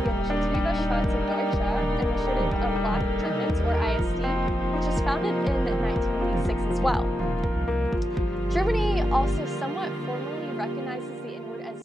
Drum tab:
T2 |--------------o-|---o---o--o-----|--------------o-|---o---o--o-----|
BD |o---o---o---o---|o---o---o---o---|o---o---o---o---|o---o---o---o---|

T2 |----------------|----------------|
BD |o-o-------------|----------------|